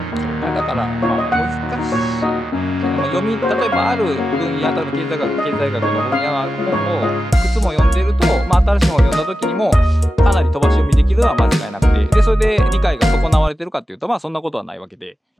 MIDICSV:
0, 0, Header, 1, 6, 480
1, 0, Start_track
1, 0, Key_signature, -5, "minor"
1, 0, Tempo, 600000
1, 99, Time_signature, 4, 2, 24, 8
1, 10780, End_track
2, 0, Start_track
2, 0, Title_t, "Steel pan"
2, 0, Program_c, 0, 114
2, 466, Note_on_c, 0, 75, 68
2, 563, Note_off_c, 0, 75, 0
2, 820, Note_on_c, 0, 73, 73
2, 928, Note_off_c, 0, 73, 0
2, 946, Note_on_c, 0, 75, 71
2, 1043, Note_off_c, 0, 75, 0
2, 1057, Note_on_c, 0, 78, 97
2, 1403, Note_off_c, 0, 78, 0
2, 1537, Note_on_c, 0, 73, 80
2, 1647, Note_off_c, 0, 73, 0
2, 1779, Note_on_c, 0, 75, 74
2, 1888, Note_off_c, 0, 75, 0
2, 2387, Note_on_c, 0, 73, 73
2, 2483, Note_off_c, 0, 73, 0
2, 2739, Note_on_c, 0, 72, 70
2, 2848, Note_off_c, 0, 72, 0
2, 2865, Note_on_c, 0, 73, 83
2, 2962, Note_off_c, 0, 73, 0
2, 2978, Note_on_c, 0, 77, 90
2, 3324, Note_off_c, 0, 77, 0
2, 4307, Note_on_c, 0, 75, 70
2, 4403, Note_off_c, 0, 75, 0
2, 4659, Note_on_c, 0, 73, 78
2, 4768, Note_off_c, 0, 73, 0
2, 4785, Note_on_c, 0, 75, 67
2, 4882, Note_off_c, 0, 75, 0
2, 4898, Note_on_c, 0, 77, 98
2, 5244, Note_off_c, 0, 77, 0
2, 5379, Note_on_c, 0, 73, 77
2, 5488, Note_off_c, 0, 73, 0
2, 5619, Note_on_c, 0, 75, 72
2, 5728, Note_off_c, 0, 75, 0
2, 5861, Note_on_c, 0, 77, 99
2, 5969, Note_off_c, 0, 77, 0
2, 6227, Note_on_c, 0, 73, 83
2, 6324, Note_off_c, 0, 73, 0
2, 6580, Note_on_c, 0, 77, 88
2, 6689, Note_off_c, 0, 77, 0
2, 7298, Note_on_c, 0, 75, 82
2, 7644, Note_off_c, 0, 75, 0
2, 7779, Note_on_c, 0, 75, 97
2, 7888, Note_off_c, 0, 75, 0
2, 8146, Note_on_c, 0, 70, 87
2, 8243, Note_off_c, 0, 70, 0
2, 8499, Note_on_c, 0, 73, 80
2, 8608, Note_off_c, 0, 73, 0
2, 8978, Note_on_c, 0, 75, 80
2, 9087, Note_off_c, 0, 75, 0
2, 9698, Note_on_c, 0, 75, 92
2, 9808, Note_off_c, 0, 75, 0
2, 10064, Note_on_c, 0, 73, 83
2, 10162, Note_off_c, 0, 73, 0
2, 10417, Note_on_c, 0, 77, 89
2, 10527, Note_off_c, 0, 77, 0
2, 10780, End_track
3, 0, Start_track
3, 0, Title_t, "Grand piano"
3, 0, Program_c, 1, 0
3, 98, Note_on_c, 1, 39, 80
3, 337, Note_on_c, 1, 58, 69
3, 339, Note_on_c, 1, 63, 66
3, 340, Note_on_c, 1, 66, 78
3, 440, Note_off_c, 1, 58, 0
3, 441, Note_off_c, 1, 63, 0
3, 442, Note_off_c, 1, 66, 0
3, 461, Note_off_c, 1, 39, 0
3, 578, Note_on_c, 1, 46, 71
3, 818, Note_on_c, 1, 58, 73
3, 820, Note_on_c, 1, 63, 62
3, 821, Note_on_c, 1, 65, 79
3, 920, Note_off_c, 1, 58, 0
3, 921, Note_off_c, 1, 63, 0
3, 922, Note_off_c, 1, 65, 0
3, 941, Note_off_c, 1, 46, 0
3, 1059, Note_on_c, 1, 39, 66
3, 1297, Note_on_c, 1, 63, 42
3, 1300, Note_on_c, 1, 66, 47
3, 1349, Note_off_c, 1, 63, 0
3, 1351, Note_off_c, 1, 66, 0
3, 1421, Note_off_c, 1, 39, 0
3, 1425, Note_on_c, 1, 58, 66
3, 1427, Note_on_c, 1, 63, 61
3, 1428, Note_on_c, 1, 66, 74
3, 1516, Note_off_c, 1, 58, 0
3, 1517, Note_off_c, 1, 63, 0
3, 1517, Note_off_c, 1, 66, 0
3, 1540, Note_on_c, 1, 46, 71
3, 1776, Note_on_c, 1, 58, 72
3, 1778, Note_on_c, 1, 63, 67
3, 1779, Note_on_c, 1, 66, 81
3, 1879, Note_off_c, 1, 58, 0
3, 1880, Note_off_c, 1, 63, 0
3, 1881, Note_off_c, 1, 66, 0
3, 1902, Note_off_c, 1, 46, 0
3, 2018, Note_on_c, 1, 42, 82
3, 2258, Note_on_c, 1, 58, 72
3, 2260, Note_on_c, 1, 61, 67
3, 2261, Note_on_c, 1, 66, 79
3, 2361, Note_off_c, 1, 58, 0
3, 2361, Note_off_c, 1, 61, 0
3, 2362, Note_off_c, 1, 66, 0
3, 2381, Note_off_c, 1, 42, 0
3, 2501, Note_on_c, 1, 49, 68
3, 2740, Note_on_c, 1, 58, 71
3, 2741, Note_on_c, 1, 61, 65
3, 2742, Note_on_c, 1, 66, 81
3, 2841, Note_off_c, 1, 58, 0
3, 2842, Note_off_c, 1, 61, 0
3, 2843, Note_off_c, 1, 66, 0
3, 2863, Note_off_c, 1, 49, 0
3, 2981, Note_on_c, 1, 42, 72
3, 3220, Note_on_c, 1, 61, 44
3, 3222, Note_on_c, 1, 66, 48
3, 3270, Note_off_c, 1, 61, 0
3, 3272, Note_off_c, 1, 66, 0
3, 3342, Note_off_c, 1, 42, 0
3, 3345, Note_on_c, 1, 58, 70
3, 3347, Note_on_c, 1, 61, 59
3, 3349, Note_on_c, 1, 66, 72
3, 3436, Note_off_c, 1, 58, 0
3, 3437, Note_off_c, 1, 61, 0
3, 3438, Note_off_c, 1, 66, 0
3, 3460, Note_on_c, 1, 49, 88
3, 3699, Note_on_c, 1, 58, 83
3, 3701, Note_on_c, 1, 61, 77
3, 3702, Note_on_c, 1, 66, 98
3, 3801, Note_off_c, 1, 58, 0
3, 3802, Note_off_c, 1, 61, 0
3, 3802, Note_off_c, 1, 66, 0
3, 3822, Note_off_c, 1, 49, 0
3, 3942, Note_on_c, 1, 49, 83
3, 4179, Note_on_c, 1, 56, 72
3, 4180, Note_on_c, 1, 61, 67
3, 4180, Note_on_c, 1, 65, 77
3, 4281, Note_off_c, 1, 56, 0
3, 4281, Note_off_c, 1, 61, 0
3, 4282, Note_off_c, 1, 65, 0
3, 4303, Note_off_c, 1, 49, 0
3, 4421, Note_on_c, 1, 44, 70
3, 4660, Note_on_c, 1, 56, 71
3, 4660, Note_on_c, 1, 61, 66
3, 4662, Note_on_c, 1, 63, 79
3, 4761, Note_off_c, 1, 56, 0
3, 4761, Note_off_c, 1, 61, 0
3, 4763, Note_off_c, 1, 63, 0
3, 4783, Note_off_c, 1, 44, 0
3, 4900, Note_on_c, 1, 49, 71
3, 5139, Note_on_c, 1, 61, 42
3, 5141, Note_on_c, 1, 65, 47
3, 5190, Note_off_c, 1, 61, 0
3, 5191, Note_off_c, 1, 65, 0
3, 5262, Note_off_c, 1, 49, 0
3, 5265, Note_on_c, 1, 56, 68
3, 5265, Note_on_c, 1, 61, 60
3, 5267, Note_on_c, 1, 65, 75
3, 5356, Note_off_c, 1, 56, 0
3, 5356, Note_off_c, 1, 61, 0
3, 5357, Note_off_c, 1, 65, 0
3, 5380, Note_on_c, 1, 44, 74
3, 5619, Note_on_c, 1, 56, 74
3, 5620, Note_on_c, 1, 61, 69
3, 5622, Note_on_c, 1, 65, 83
3, 5721, Note_off_c, 1, 56, 0
3, 5721, Note_off_c, 1, 61, 0
3, 5722, Note_off_c, 1, 65, 0
3, 5742, Note_off_c, 1, 44, 0
3, 6098, Note_on_c, 1, 65, 48
3, 6101, Note_on_c, 1, 70, 54
3, 6149, Note_off_c, 1, 65, 0
3, 6151, Note_off_c, 1, 70, 0
3, 6226, Note_on_c, 1, 58, 72
3, 6226, Note_on_c, 1, 61, 63
3, 6227, Note_on_c, 1, 65, 65
3, 6229, Note_on_c, 1, 70, 78
3, 6316, Note_off_c, 1, 58, 0
3, 6317, Note_off_c, 1, 61, 0
3, 6317, Note_off_c, 1, 65, 0
3, 6318, Note_off_c, 1, 70, 0
3, 6577, Note_on_c, 1, 58, 76
3, 6577, Note_on_c, 1, 61, 73
3, 6578, Note_on_c, 1, 65, 71
3, 6578, Note_on_c, 1, 70, 88
3, 6680, Note_off_c, 1, 58, 0
3, 6680, Note_off_c, 1, 61, 0
3, 6680, Note_off_c, 1, 65, 0
3, 6680, Note_off_c, 1, 70, 0
3, 7059, Note_on_c, 1, 65, 54
3, 7061, Note_on_c, 1, 70, 62
3, 7110, Note_off_c, 1, 65, 0
3, 7111, Note_off_c, 1, 70, 0
3, 7186, Note_on_c, 1, 58, 76
3, 7187, Note_on_c, 1, 61, 65
3, 7187, Note_on_c, 1, 65, 66
3, 7188, Note_on_c, 1, 70, 82
3, 7276, Note_off_c, 1, 58, 0
3, 7277, Note_off_c, 1, 61, 0
3, 7277, Note_off_c, 1, 65, 0
3, 7277, Note_off_c, 1, 70, 0
3, 7538, Note_on_c, 1, 58, 78
3, 7539, Note_on_c, 1, 61, 74
3, 7539, Note_on_c, 1, 65, 71
3, 7540, Note_on_c, 1, 70, 90
3, 7640, Note_off_c, 1, 58, 0
3, 7641, Note_off_c, 1, 61, 0
3, 7641, Note_off_c, 1, 65, 0
3, 7641, Note_off_c, 1, 70, 0
3, 8017, Note_on_c, 1, 66, 46
3, 8020, Note_on_c, 1, 70, 55
3, 8069, Note_off_c, 1, 66, 0
3, 8071, Note_off_c, 1, 70, 0
3, 8147, Note_on_c, 1, 58, 73
3, 8147, Note_on_c, 1, 63, 67
3, 8148, Note_on_c, 1, 66, 66
3, 8149, Note_on_c, 1, 72, 82
3, 8237, Note_off_c, 1, 58, 0
3, 8237, Note_off_c, 1, 63, 0
3, 8238, Note_off_c, 1, 66, 0
3, 8238, Note_off_c, 1, 72, 0
3, 8498, Note_on_c, 1, 58, 79
3, 8499, Note_on_c, 1, 63, 70
3, 8499, Note_on_c, 1, 66, 73
3, 8500, Note_on_c, 1, 68, 91
3, 8601, Note_off_c, 1, 58, 0
3, 8601, Note_off_c, 1, 63, 0
3, 8601, Note_off_c, 1, 66, 0
3, 8602, Note_off_c, 1, 68, 0
3, 8979, Note_on_c, 1, 66, 47
3, 8982, Note_on_c, 1, 73, 50
3, 9030, Note_off_c, 1, 66, 0
3, 9031, Note_off_c, 1, 73, 0
3, 9106, Note_on_c, 1, 58, 72
3, 9107, Note_on_c, 1, 63, 67
3, 9108, Note_on_c, 1, 66, 65
3, 9109, Note_on_c, 1, 70, 78
3, 9196, Note_off_c, 1, 58, 0
3, 9197, Note_off_c, 1, 63, 0
3, 9197, Note_off_c, 1, 66, 0
3, 9198, Note_off_c, 1, 70, 0
3, 9458, Note_on_c, 1, 58, 96
3, 9458, Note_on_c, 1, 63, 87
3, 9459, Note_on_c, 1, 66, 90
3, 9460, Note_on_c, 1, 70, 105
3, 9560, Note_off_c, 1, 58, 0
3, 9560, Note_off_c, 1, 63, 0
3, 9561, Note_off_c, 1, 66, 0
3, 9562, Note_off_c, 1, 70, 0
3, 9938, Note_on_c, 1, 66, 49
3, 9940, Note_on_c, 1, 70, 54
3, 9990, Note_off_c, 1, 66, 0
3, 9991, Note_off_c, 1, 70, 0
3, 10066, Note_on_c, 1, 58, 75
3, 10066, Note_on_c, 1, 61, 68
3, 10068, Note_on_c, 1, 66, 68
3, 10068, Note_on_c, 1, 72, 81
3, 10156, Note_off_c, 1, 58, 0
3, 10157, Note_off_c, 1, 61, 0
3, 10157, Note_off_c, 1, 66, 0
3, 10157, Note_off_c, 1, 72, 0
3, 10418, Note_on_c, 1, 58, 78
3, 10418, Note_on_c, 1, 61, 73
3, 10420, Note_on_c, 1, 66, 69
3, 10421, Note_on_c, 1, 70, 89
3, 10520, Note_off_c, 1, 58, 0
3, 10521, Note_off_c, 1, 61, 0
3, 10522, Note_off_c, 1, 66, 0
3, 10522, Note_off_c, 1, 70, 0
3, 10780, End_track
4, 0, Start_track
4, 0, Title_t, "Pipe organ"
4, 0, Program_c, 2, 19
4, 0, Note_on_c, 2, 46, 68
4, 0, Note_on_c, 2, 53, 61
4, 80, Note_off_c, 2, 53, 0
4, 98, Note_on_c, 2, 39, 68
4, 98, Note_on_c, 2, 54, 74
4, 1987, Note_off_c, 2, 46, 0
4, 1999, Note_off_c, 2, 39, 0
4, 2000, Note_off_c, 2, 54, 0
4, 2016, Note_on_c, 2, 42, 71
4, 2017, Note_on_c, 2, 49, 63
4, 2017, Note_on_c, 2, 58, 73
4, 3918, Note_off_c, 2, 42, 0
4, 3919, Note_off_c, 2, 58, 0
4, 3938, Note_on_c, 2, 65, 73
4, 3939, Note_on_c, 2, 56, 64
4, 5826, Note_off_c, 2, 49, 0
4, 5840, Note_off_c, 2, 56, 0
4, 5840, Note_off_c, 2, 65, 0
4, 10780, End_track
5, 0, Start_track
5, 0, Title_t, "808-style bass"
5, 0, Program_c, 3, 38
5, 5860, Note_on_c, 3, 34, 112
5, 6143, Note_off_c, 3, 34, 0
5, 6228, Note_on_c, 3, 36, 88
5, 6580, Note_on_c, 3, 34, 88
5, 6592, Note_off_c, 3, 36, 0
5, 6765, Note_off_c, 3, 34, 0
5, 6822, Note_on_c, 3, 36, 97
5, 7104, Note_off_c, 3, 36, 0
5, 7187, Note_on_c, 3, 34, 92
5, 7274, Note_off_c, 3, 34, 0
5, 7780, Note_on_c, 3, 39, 109
5, 8063, Note_off_c, 3, 39, 0
5, 8148, Note_on_c, 3, 39, 88
5, 8419, Note_off_c, 3, 39, 0
5, 8500, Note_on_c, 3, 37, 87
5, 8684, Note_off_c, 3, 37, 0
5, 8740, Note_on_c, 3, 36, 101
5, 9023, Note_off_c, 3, 36, 0
5, 9107, Note_on_c, 3, 34, 88
5, 9194, Note_off_c, 3, 34, 0
5, 9458, Note_on_c, 3, 37, 99
5, 9643, Note_off_c, 3, 37, 0
5, 9699, Note_on_c, 3, 30, 115
5, 9982, Note_off_c, 3, 30, 0
5, 10067, Note_on_c, 3, 32, 95
5, 10339, Note_off_c, 3, 32, 0
5, 10418, Note_on_c, 3, 30, 86
5, 10604, Note_off_c, 3, 30, 0
5, 10660, Note_on_c, 3, 32, 99
5, 10780, Note_off_c, 3, 32, 0
5, 10780, End_track
6, 0, Start_track
6, 0, Title_t, "Drums"
6, 5860, Note_on_c, 9, 36, 117
6, 5860, Note_on_c, 9, 42, 84
6, 5860, Note_on_c, 9, 49, 110
6, 5940, Note_off_c, 9, 36, 0
6, 5940, Note_off_c, 9, 42, 0
6, 5940, Note_off_c, 9, 49, 0
6, 6100, Note_on_c, 9, 42, 60
6, 6180, Note_off_c, 9, 42, 0
6, 6228, Note_on_c, 9, 36, 114
6, 6308, Note_off_c, 9, 36, 0
6, 6340, Note_on_c, 9, 42, 73
6, 6420, Note_off_c, 9, 42, 0
6, 6578, Note_on_c, 9, 37, 102
6, 6582, Note_on_c, 9, 38, 127
6, 6583, Note_on_c, 9, 42, 51
6, 6658, Note_off_c, 9, 37, 0
6, 6662, Note_off_c, 9, 38, 0
6, 6663, Note_off_c, 9, 42, 0
6, 6822, Note_on_c, 9, 36, 90
6, 6823, Note_on_c, 9, 42, 67
6, 6902, Note_off_c, 9, 36, 0
6, 6903, Note_off_c, 9, 42, 0
6, 7056, Note_on_c, 9, 37, 104
6, 7060, Note_on_c, 9, 38, 123
6, 7061, Note_on_c, 9, 42, 62
6, 7136, Note_off_c, 9, 37, 0
6, 7140, Note_off_c, 9, 38, 0
6, 7141, Note_off_c, 9, 42, 0
6, 7187, Note_on_c, 9, 36, 85
6, 7190, Note_on_c, 9, 37, 102
6, 7267, Note_off_c, 9, 36, 0
6, 7270, Note_off_c, 9, 37, 0
6, 7301, Note_on_c, 9, 38, 65
6, 7302, Note_on_c, 9, 42, 79
6, 7381, Note_off_c, 9, 38, 0
6, 7382, Note_off_c, 9, 42, 0
6, 7540, Note_on_c, 9, 42, 53
6, 7620, Note_off_c, 9, 42, 0
6, 7780, Note_on_c, 9, 36, 115
6, 7780, Note_on_c, 9, 42, 86
6, 7860, Note_off_c, 9, 36, 0
6, 7860, Note_off_c, 9, 42, 0
6, 8020, Note_on_c, 9, 42, 59
6, 8100, Note_off_c, 9, 42, 0
6, 8148, Note_on_c, 9, 36, 108
6, 8228, Note_off_c, 9, 36, 0
6, 8259, Note_on_c, 9, 42, 75
6, 8339, Note_off_c, 9, 42, 0
6, 8502, Note_on_c, 9, 42, 50
6, 8582, Note_off_c, 9, 42, 0
6, 8740, Note_on_c, 9, 36, 95
6, 8740, Note_on_c, 9, 42, 69
6, 8820, Note_off_c, 9, 36, 0
6, 8820, Note_off_c, 9, 42, 0
6, 8978, Note_on_c, 9, 42, 61
6, 9058, Note_off_c, 9, 42, 0
6, 9107, Note_on_c, 9, 37, 96
6, 9187, Note_off_c, 9, 37, 0
6, 9215, Note_on_c, 9, 37, 86
6, 9219, Note_on_c, 9, 38, 107
6, 9219, Note_on_c, 9, 42, 82
6, 9295, Note_off_c, 9, 37, 0
6, 9299, Note_off_c, 9, 38, 0
6, 9299, Note_off_c, 9, 42, 0
6, 9458, Note_on_c, 9, 36, 91
6, 9459, Note_on_c, 9, 42, 56
6, 9538, Note_off_c, 9, 36, 0
6, 9539, Note_off_c, 9, 42, 0
6, 9699, Note_on_c, 9, 36, 119
6, 9699, Note_on_c, 9, 42, 88
6, 9779, Note_off_c, 9, 36, 0
6, 9779, Note_off_c, 9, 42, 0
6, 9937, Note_on_c, 9, 42, 62
6, 10017, Note_off_c, 9, 42, 0
6, 10067, Note_on_c, 9, 36, 112
6, 10147, Note_off_c, 9, 36, 0
6, 10177, Note_on_c, 9, 42, 74
6, 10257, Note_off_c, 9, 42, 0
6, 10415, Note_on_c, 9, 37, 106
6, 10419, Note_on_c, 9, 38, 121
6, 10419, Note_on_c, 9, 42, 50
6, 10495, Note_off_c, 9, 37, 0
6, 10499, Note_off_c, 9, 38, 0
6, 10499, Note_off_c, 9, 42, 0
6, 10660, Note_on_c, 9, 36, 92
6, 10660, Note_on_c, 9, 42, 68
6, 10740, Note_off_c, 9, 36, 0
6, 10740, Note_off_c, 9, 42, 0
6, 10780, End_track
0, 0, End_of_file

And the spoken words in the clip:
そうね。だから、まあ、難しいけど、まあ、読み、例えばある分野、例えば経済学、経済学の分野の本をいくつも読んでると、まあ、新しい本を読んだ時にも、かなり飛ばし読みできるのは間違いなくて、で、それで理解が損なわれてるかっていうと、まあ、そんなことはないわけで、